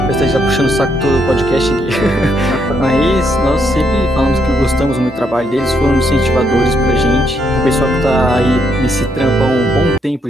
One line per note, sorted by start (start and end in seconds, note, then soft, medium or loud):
0.09 0.29 E1 medium
0.09 0.29 E2 medium
0.09 0.38 E4 medium
0.09 0.53 G4 medium
0.09 0.87 G5 medium
0.33 0.52 G1 medium
0.33 0.52 G2 medium
0.55 0.74 D1 medium
0.55 0.74 D2 medium
0.55 0.83 G4 medium
0.79 0.97 E1 medium
0.79 0.97 E2 medium
1.00 1.19 F1 medium
1.00 1.19 F2 medium
1.00 1.78 F4 medium
1.00 1.78 A4 medium
1.00 1.77 F5 medium
1.21 1.41 G1 medium
1.21 1.41 G2 medium
1.45 1.73 A1 medium
1.45 1.73 A2 medium
1.90 2.49 G1 medium
1.90 2.49 G2 medium
1.90 2.10 E4 medium
1.90 2.69 B4 medium
1.90 2.69 D5 medium
2.13 2.33 D4 medium
2.35 2.55 C4 medium
2.60 2.79 E1 medium
2.60 2.79 E2 medium
2.60 2.79 B3 medium
2.81 4.79 C1 medium
2.81 4.79 C2 medium
2.81 3.10 A3 medium
2.81 4.79 C5 medium
2.81 4.79 E5 medium
3.29 3.48 G3 soft
3.52 3.71 B3 medium
3.73 4.02 A3 soft
4.19 4.39 G3 soft
4.42 4.62 B3 medium
4.65 4.85 C4 medium
4.89 5.08 D4 medium
5.11 5.31 E4 medium
5.33 5.53 F4 medium
5.56 6.35 E1 medium
5.56 6.35 E2 medium
5.56 5.76 E4 medium
5.56 7.13 G4 medium
5.56 6.35 C5 medium
5.79 5.99 C4 medium
6.01 6.21 G3 medium
6.24 6.44 A3 medium
6.46 7.25 D1 medium
6.46 7.25 D2 soft
6.46 6.67 B3 medium
6.46 7.25 G5 medium
6.71 6.90 C4 medium
6.93 7.21 D4 medium
7.38 7.58 C1 medium
7.38 7.58 C2 medium
7.38 7.96 C4 medium
7.38 8.16 A4 medium
7.38 8.16 F5 medium
7.60 7.80 D1 medium
7.60 7.80 D2 medium
7.83 8.02 E1 medium
7.83 8.02 E2 medium
8.05 8.25 F1 medium
8.05 8.25 F2 medium
8.05 8.25 A3 medium
8.27 9.05 G1 medium
8.27 9.05 G2 medium
8.27 8.47 B3 medium
8.27 9.06 B4 medium
8.27 8.56 E5 medium
8.49 8.69 C4 medium
8.72 9.00 D4 medium
8.72 9.00 D5 medium
9.17 9.45 A1 medium
9.17 9.45 A2 medium
9.17 9.76 E4 medium
9.17 9.95 G4 medium
9.17 9.95 B4 medium
9.62 9.82 G1 medium
9.62 9.82 G2 medium
9.84 9.98 F1 medium
9.84 9.98 F2 medium
9.84 9.98 D4 medium